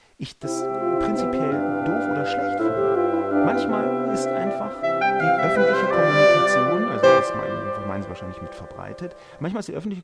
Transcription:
0.43 bassoon C3, french horn E4, clarinet C5, oboe E5, flute G5
0.62 french horn G4
0.81 french horn F4
0.98 french horn E4
1.17 french horn B3
1.34 french horn C4
1.51 bassoon G2, french horn D4, clarinet B4, oboe F5, flute G5
2.24 flute F5
2.59 bassoon A2, french horn E4, clarinet C5, oboe E5, flute E5
2.77 french horn G4
2.95 bassoon G2, french horn F4, clarinet C5, oboe E5, flute G5
3.13 french horn E4
3.31 french horn D4, clarinet B4, oboe F5, flute G5
3.50 french horn B3
3.69 bassoon C3, french horn B3, clarinet C5, oboe E5, flute G5
4.07 french horn C4, clarinet C5, oboe E5, flute G5
4.26 clarinet E5
4.46 clarinet D5
4.65 clarinet C5
4.83 bassoon C3, french horn E3, oboe E5, clarinet E5, flute E5
5.01 french horn G3, clarinet G5, flute G5, oboe G5
5.20 french horn E3, oboe F5, flute F5, clarinet F5
5.38 french horn G3, flute E5, oboe E5, clarinet E5
5.56 french horn E3, flute B4, oboe B4, clarinet B4
5.74 french horn G3, oboe C5, flute C5, clarinet C5
5.90 french horn F3, oboe D5, flute D5, clarinet D5
6.10 french horn G3
6.28 french horn F3
6.46 french horn G3
6.65 french horn F3
6.84 french horn G3
7.02 bassoon C3, french horn E3, oboe G4, clarinet C5, flute C5

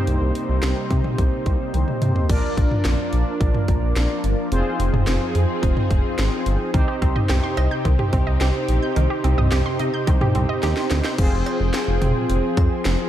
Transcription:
Already playing: string machine C3 G3 A#3 D#4, analog polysynth C4 D#4 G4 C5
0.07 analog synth bass C2, closed hi-hat
0.21 analog synth bass C2
0.35 closed hi-hat
0.49 analog synth bass C2
0.63 analog synth bass C2, snare, closed hi-hat
0.91 analog synth bass C3, kick, closed hi-hat
1.04 mid tom
1.18 analog synth bass C2, kick, closed hi-hat
1.46 analog synth bass C2, kick, closed hi-hat
1.74 analog synth bass C2, closed hi-hat, high tom
1.88 mid tom
2.02 analog synth bass C3, closed hi-hat, mid tom
2.16 floor tom
2.30 analog synth bass A#1, string machine F3 A#3 D4, analog polysynth D4 F4 A#4 D5, kick, closed hi-hat, crash
2.58 analog synth bass A#1, kick, closed hi-hat
2.71 mid tom
2.85 analog synth bass A#1, snare, closed hi-hat
3.13 analog synth bass A#1, closed hi-hat
3.41 analog synth bass A#1, kick, closed hi-hat
3.55 mid tom
3.68 analog synth bass A#1, kick, closed hi-hat
3.82 analog synth bass A#1
3.96 analog synth bass A#1, snare, closed hi-hat
4.24 analog synth bass G1, closed hi-hat
4.52 analog synth bass F1, string machine C4 D#4 G#4, analog polysynth C4 F4 G#4 C5, closed hi-hat
4.80 analog synth bass F1, closed hi-hat
4.93 analog synth bass F1, mid tom
5.07 analog synth bass F1, snare, closed hi-hat
5.35 analog synth bass F2, closed hi-hat
5.63 analog synth bass F1, kick, closed hi-hat
5.77 mid tom
5.91 analog synth bass F1, kick, closed hi-hat
6.18 analog synth bass G#1, snare, closed hi-hat
6.46 analog synth bass G1, closed hi-hat
6.74 analog synth bass C2, string machine C3 C4 D#4 G4, synth arpeggio sound D#3, analog polysynth C4 D#4 G4 C5, kick, closed hi-hat
6.88 synth arpeggio sound G4
7.02 analog synth bass C2, synth arpeggio sound C4, kick, closed hi-hat
7.16 synth arpeggio sound D#5, mid tom
7.29 analog synth bass C2, synth arpeggio sound G4, snare, closed hi-hat
7.43 synth arpeggio sound C6
7.57 analog synth bass C2, synth arpeggio sound D#5, closed hi-hat, cowbell
7.71 synth arpeggio sound G6
7.85 analog synth bass C2, synth arpeggio sound D#3, kick, closed hi-hat
7.99 synth arpeggio sound G4, mid tom
8.13 analog synth bass C2, synth arpeggio sound C4, kick, closed hi-hat
8.27 analog synth bass C2, synth arpeggio sound D#5
8.41 analog synth bass C2, synth arpeggio sound G4, snare, closed hi-hat
8.68 analog synth bass A#1, closed hi-hat
8.82 synth arpeggio sound G6
8.96 analog synth bass C2, synth arpeggio sound D#3, closed hi-hat
9.10 synth arpeggio sound G4
9.24 analog synth bass C2, synth arpeggio sound C4, closed hi-hat
9.38 analog synth bass C2, synth arpeggio sound D#5, mid tom
9.52 analog synth bass C2, synth arpeggio sound G4, snare, closed hi-hat
9.66 synth arpeggio sound C6
9.79 analog synth bass C3, synth arpeggio sound D#5, closed hi-hat
9.94 synth arpeggio sound G6
10.07 analog synth bass C2, synth arpeggio sound D#3, kick, closed hi-hat
10.21 synth arpeggio sound G4, mid tom
10.35 analog synth bass C2, synth arpeggio sound C4, closed hi-hat
10.49 synth arpeggio sound D#5
10.63 analog synth bass D#2, synth arpeggio sound G4, snare, closed hi-hat
10.77 snare
10.91 analog synth bass D2, snare, closed hi-hat
11.05 synth arpeggio sound G6, snare
11.18 analog synth bass F1, string machine F3 C4 G#4 G5, analog polysynth C4 F4 G#4 C5, kick, closed hi-hat, crash
11.32 analog synth bass F1
11.46 closed hi-hat, cowbell
11.60 analog synth bass F1
11.74 snare, closed hi-hat
11.88 analog synth bass F1
12.02 analog synth bass F1, closed hi-hat, mid tom
12.30 analog synth bass F1, closed hi-hat
12.57 analog synth bass F2, kick, closed hi-hat, cowbell
12.85 analog synth bass F1, snare, closed hi-hat

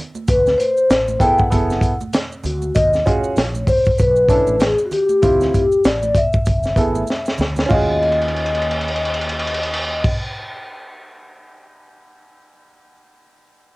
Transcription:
0.15 high conga, maracas
0.27 fretless electric bass D2, vibraphone B4, kick, closed hi-hat, maracas
0.46 snare, maracas
0.58 vibraphone C5, closed hi-hat, high conga, maracas
0.77 maracas
0.90 fretless electric bass A1, snare, closed hi-hat, maracas
1.08 high conga, maracas
1.19 upright piano B3 E4 G#4 A4, vibraphone G5, kick, closed hi-hat, low conga, maracas
1.38 vibraphone F#5, kick, maracas
1.50 fretless electric bass F#1, upright piano B3 E4 G#4 A4, kick, closed hi-hat, maracas
1.70 snare, maracas
1.81 kick, closed hi-hat, maracas
2.01 high conga, maracas
2.13 snare, closed hi-hat, low conga, maracas
2.32 maracas
2.44 fretless electric bass D2, vibraphone F#4, closed hi-hat, low conga, maracas
2.62 high conga, maracas
2.75 fretless electric bass D#2, vibraphone D#5, kick, closed hi-hat, maracas
2.93 snare, maracas
3.06 upright piano C#4 F4 F#4 G#4, vibraphone C#5, kick, closed hi-hat, high conga, maracas
3.24 maracas
3.36 fretless electric bass A#1, snare, closed hi-hat, maracas
3.55 high conga, maracas
3.67 vibraphone C5, kick, open hi-hat, low conga, maracas
3.85 kick, maracas
3.98 fretless electric bass B1, vibraphone B4, kick, closed hi-hat, maracas
4.16 maracas
4.29 upright piano C#4 D4 E4 A4, kick, closed hi-hat, maracas
4.47 fretless electric bass A1, high conga, maracas
4.60 vibraphone G#4, snare, closed hi-hat, low conga, maracas
4.78 maracas
4.86 vibraphone F#4
4.91 vibraphone G4, closed hi-hat, low conga, maracas
5.09 high conga, maracas
5.22 fretless electric bass D2, upright piano C4 E4 F4 G4, kick, closed hi-hat, maracas
5.41 snare, maracas
5.54 kick, closed hi-hat, high conga, maracas
5.72 maracas
5.84 fretless electric bass A1, vibraphone D5, snare, closed hi-hat, maracas
6.02 high conga, maracas
6.15 vibraphone E5, kick, closed hi-hat, low conga, maracas
6.33 kick, maracas
6.46 fretless electric bass F#1, kick, closed hi-hat, maracas
6.63 snare, maracas
6.76 fretless electric bass G#1, upright piano B3 E4 G#4 A4, kick, closed hi-hat, maracas
6.95 high conga, maracas
7.07 snare, maracas
7.26 snare, maracas
7.38 fretless electric bass D2, snare, low conga, maracas
7.56 snare, high conga, maracas
7.66 upright piano C#4 F4, high conga
7.70 fretless electric bass D#2, upright piano F#4, vibraphone D#5, kick, crash
7.74 upright piano G#4
8.02 crash
8.12 ride
8.21 crash
8.28 ride
8.36 crash
8.46 ride
8.55 crash
8.62 ride
8.71 crash
8.81 ride
8.88 crash
8.96 ride
9.05 crash
9.14 ride
9.21 crash
9.29 ride
9.39 crash
9.47 ride
9.54 crash
9.63 ride
9.74 crash
10.04 kick, crash

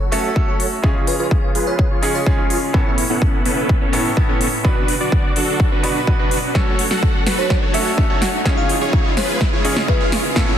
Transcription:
Already playing: grand piano A3 C#4 F#4 A4, riser
0.00 supersaw synth F#4 A4 C#5
0.12 grand piano A3 C#4 F#4 A4, fm electric piano E5, open hi-hat
0.24 fm electric piano E5
0.35 grand piano A3 C#4 F#4 A4, kick
0.48 supersaw synth F#4 A4 C#5
0.60 open hi-hat
0.82 grand piano C#3 G#3 C#4 F4 G#4, supersaw synth F4 G#4 C#5, kick
1.07 fm electric piano B4, open hi-hat
1.19 supersaw synth F4 G#4 C#5, fm electric piano B4
1.31 kick
1.55 supersaw synth F4 G#4 B4, open hi-hat
1.67 fm electric piano C#5
1.79 kick
1.91 supersaw synth F4 G#4 C#5
2.02 grand piano C#3 G#3 C#4 F4 G#4, open hi-hat
2.15 fm electric piano C#5
2.26 grand piano C#3 G#3 C#4 F4 G#4, kick
2.38 supersaw synth F4 G#4 C#5
2.50 open hi-hat
2.73 grand piano A2 B3 C#4 E4 A4, supersaw synth B3 C#4 E4 A4 C#5, kick
2.98 open hi-hat
3.10 supersaw synth B3 C#4 E4 A4 F#5
3.22 kick
3.46 supersaw synth B3 C#4 E4 A4 B4, open hi-hat
3.69 kick
3.81 supersaw synth B3 C#4 E4 A4 C#5
3.93 grand piano A2 B3 C#4 E4 A4, open hi-hat
4.17 grand piano B3 C#4 E4 A4, kick
4.29 supersaw synth B3 C#4 E4 A4 C#5
4.41 open hi-hat
4.63 grand piano B2 B3 D4 F#4 B4, supersaw synth D4 F#4 B4, kick
4.88 open hi-hat
5.00 supersaw synth D4 F#4 D5
5.12 kick
5.36 supersaw synth D4 F#4 A4, open hi-hat
5.60 kick
5.72 supersaw synth D4 F#4 B4
5.83 grand piano B2 B3 D4 F#4 B4, open hi-hat
6.07 grand piano B2 B3 D4 F#4 B4, kick
6.19 supersaw synth D4 F#4 B4
6.31 open hi-hat
6.54 grand piano A3 C#4 F#4 A4, supersaw synth F#4 A4 C#5, kick, snare
6.79 open hi-hat
6.91 supersaw synth F#4 A4 F#5, snare
7.03 kick
7.26 supersaw synth F#4 A4 B4, snare, open hi-hat
7.38 fm electric piano C#5
7.50 kick, snare
7.62 supersaw synth F#4 A4 C#5
7.73 grand piano A3 C#4 F#4 A4, fm electric piano E5, open hi-hat
7.86 fm electric piano E5
7.97 grand piano A3 C#4 F#4 A4, kick
8.10 supersaw synth F#4 A4 C#5
8.22 fm electric piano F#5, snare, open hi-hat
8.44 grand piano C#3 G#3 C#4 F4 G#4, supersaw synth F4 G#4 C#5, kick, snare
8.57 fm electric piano F5
8.69 open hi-hat
8.81 supersaw synth F4 G#4 C#5
8.93 kick
9.17 supersaw synth F4 G#4 B4, fm electric piano C#5, snare, open hi-hat
9.41 kick, snare
9.53 supersaw synth F4 G#4 C#5
9.64 grand piano C#3 G#3 C#4 F4 G#4, open hi-hat
9.77 snare
9.88 grand piano C#3 G#3 C#4 F4 G#4, fm electric piano B4, kick
10.00 supersaw synth F4 G#4 C#5
10.12 snare, open hi-hat
10.35 grand piano A2 B3 C#4 E4 A4, supersaw synth B3 C#4 E4 A4 C#5, kick, snare

